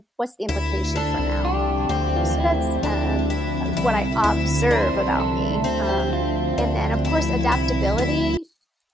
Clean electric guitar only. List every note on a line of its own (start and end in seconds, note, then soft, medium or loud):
0.98 1.44 A4 medium
1.45 2.16 G4 medium
2.16 2.39 F4 medium
2.40 3.28 E4 medium
4.72 5.15 C5 medium
5.20 5.91 A4 medium
5.89 6.12 G4 medium
6.13 7.02 F4 medium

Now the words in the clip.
What's the implication for now? Mm-hmm. So that's um, what I observe about me. Um, and then, of course, adaptability.